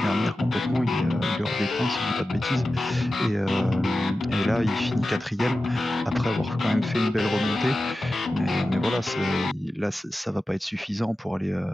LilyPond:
\new Staff \with { instrumentName = "Overdriven electric guitar" } { \clef bass \time 4/4 \key e \minor \tempo 4 = 126 <e, b, e>8 r16 <e, b,>16 <a, e>16 <e, b,>16 <e, b,>16 <e, b,>16 <e, b,>16 <e, b,>16 <b, fis>16 r16 <c g c'>8 <d a>16 <e, b,>16 | <e, b, e>8 r16 <e, b,>16 <a, e>16 <e, b,>16 <e, b,>16 <e, b,>16 <e, b,>16 <e, b,>16 <b, fis>16 r8 <e, b,>16 <e, b,>16 <e, b,>16 | <e, b, e>8 r16 <e, b,>16 <a, e>16 <e, b,>16 <e, b,>16 <e, b,>16 <e, b,>16 <e, b,>16 <b, fis>16 r8 <e, b,>16 <e, b,>16 <e, b,>16 | <e, b, e>8 r16 <e, b,>16 <a, e>16 <e, b,>16 <e, b,>16 <e, b,>16 <e, b,>16 <e, b,>16 <b, fis>16 r16 <c g c'>8 <d a>16 <e, b,>16 |
<e, b, e>8 r16 <e, b,>16 <a, e>16 <e, b,>16 <e, b,>16 <e, b,>16 <e, b,>16 <e, b,>16 <b, fis>16 r16 <c g c'>8 <d a>16 <e, b,>16 | }